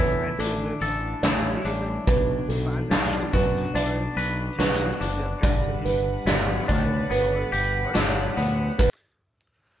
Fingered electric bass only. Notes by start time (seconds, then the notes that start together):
Already playing: E2
0.39 A1
0.81 A1
1.23 A1
1.65 A1
2.07 B1
2.49 B1
2.91 B1
3.34 F#2
3.75 B1
4.17 B1
4.59 B1
5.01 F#1
5.43 G1
5.84 G1
6.25 G1
6.69 D2
7.11 G1
7.53 G1
7.95 G1
8.37 D2
8.79 D1